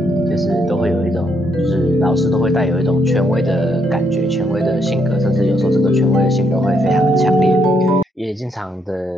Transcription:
Already playing: D3
0.00 F3 D5
0.04 F4
0.09 B3 F4 D5
0.16 F4 D5
0.22 F3 D5
0.27 F4 D5
0.35 F4 D5
0.39 G3 F4
0.44 D5
0.50 F3 A4 F5
0.65 B3
0.77 F2 F4 D5
0.90 G3
1.03 E3
1.15 C3
1.27 E3 E4 C5
1.43 F3
1.54 E3 D4 B4
1.65 C3
1.79 E3 C4 A4
1.86 C4 A4
1.92 G3 C4 A4
2.01 C4 A4
2.06 E3 A4
2.10 C4
2.17 C3 C4 A4
2.24 C4 A4
2.31 E3 C4 A4
2.39 C4 A4
2.45 F3 A4
2.57 E3
2.71 C3
2.81 C3 C4 A4
2.93 A3
3.07 E3 B4
3.19 A3 D5
3.33 E3 C5
3.46 F3 E5
3.58 E3 F4 D5
3.71 A3
3.84 E3 E4 C5
3.91 E4 C5
3.97 A3 E4 C5
4.06 E3 E4 C5
4.13 E4 C5
4.20 A3 E4 C5
4.28 E4 C5
4.35 E3 E4 C5
4.43 E4 C5
4.48 F3 E4 C5
4.60 E3 G4 E5
4.74 A3
4.86 C3 C5
4.99 A3 D5
5.10 G3 B4
5.23 A3 C5
5.36 G3 D4 B4
5.49 A3
5.61 G3 C4 A4
5.75 A3
5.88 C3 C4 G4
6.01 G3
6.14 A3 B4 G5
6.26 G3
6.39 A3
6.51 B3 E5
6.63 G3 F5
6.74 A3 E5
6.86 D3 A4 F#5
6.94 A4 F#5
6.99 C#4 A4 F#5
7.07 A4 F#5
7.13 F#4 A4 F#5
7.21 A4 F#5
7.25 F#3 F#5
7.31 A4 F#5
7.37 F#4 A4 F#5
7.45 A4 F#5
7.51 G#4 A4 F#5
7.64 F#4 C#5 A5
7.76 F#3
7.88 C#4 D5 B5

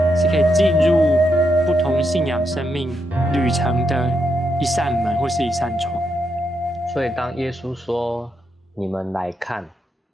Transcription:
Already playing: F2 C4 F4 D#5
0.28 G3
0.79 C4
1.32 F4
1.88 C4
2.51 G3
3.11 F2 F5
3.15 C3
3.21 G#3
3.25 C4
3.30 F4
3.35 G4

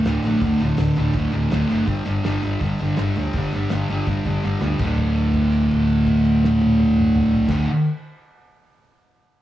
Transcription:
0.04 D1 D2 A2, snare, open hi-hat
0.08 D3
0.23 A1 D2 A2 D3, open hi-hat
0.41 D1 D2 A2 D3, kick, open hi-hat
0.59 D1 D2 A2 D3, open hi-hat
0.77 D1 D2 A2 D3, snare, open hi-hat
0.96 D1 D2 A2 D3, open hi-hat
1.13 D1 D2 A2 D3, kick, open hi-hat
1.32 D1 D2 A2 D3, open hi-hat
1.50 D1 D2 A2 D3, snare, open hi-hat
1.68 F#1 D2 A2 D3, open hi-hat
1.87 G1 G2 D3 G3, kick, open hi-hat
2.05 G1 G2 D3 G3, open hi-hat
2.24 G1 G2 D3 G3, snare, open hi-hat
2.43 G1 G2 D3 G3, open hi-hat
2.60 G1 G2 D3 G3, kick, open hi-hat
2.79 G1 G2 D3 G3, open hi-hat
2.97 G1 G2 D3 G3, snare, open hi-hat
3.16 D2 G2 D3 G3, open hi-hat
3.33 G1 G2 D3 G3, kick, open hi-hat
3.52 G1 G2 D3 G3, open hi-hat
3.69 G1 G2 D3 G3, snare, open hi-hat
3.88 G1 G2 D3 G3, open hi-hat
4.07 G1 G2 D3 G3, kick, open hi-hat
4.24 G1 G2 D3 G3, kick, open hi-hat
4.43 G1 G2 D3 G3, snare
4.61 D2 G2 D3 G3, snare
4.79 D1 D2 A2, kick, crash
4.84 D3
4.97 kick, crash
5.16 crash
5.34 kick, crash
5.52 crash
5.71 kick, crash
5.88 crash
6.06 kick, crash
6.25 crash
6.44 snare
6.61 high tom
6.80 high tom
6.97 mid tom
7.16 mid tom
7.34 floor tom
7.48 D1 D2 A2, kick, snare, crash
7.52 D3

